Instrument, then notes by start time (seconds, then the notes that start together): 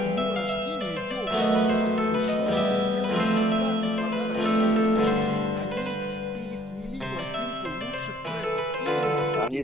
harpsichord
Already playing: E2 E3 G3 G4 G5
0.17 E5
0.36 F5
0.49 E5
0.81 D5
0.97 C5
1.11 D5
1.27 F#2 E5
1.32 A3 B3
1.37 F#4 D#5
1.55 B4
1.69 C5
1.98 A4
2.14 B4
2.28 D#5
2.46 E2 G3
2.52 B3 G4
2.57 E5
3.04 B4
3.09 F2 F3
3.14 A3 C4
3.20 C5
3.37 D5
3.51 E5
3.83 D5
3.98 C5
4.12 B4
4.35 F2 F3
4.40 A3 D4
4.45 A4
4.61 G4
4.76 A4
4.96 G2 D3
5.01 G3 D4
5.07 C5
5.71 B4
5.77 C5
5.86 B4
7.01 C3 C5
7.19 D5
7.34 E5
7.65 C5
7.81 D5
7.94 C5
8.25 E3 B4
8.43 A4
8.58 B4
8.74 C5
8.86 D3 F4 B4
9.03 A4
9.18 B4
9.34 A4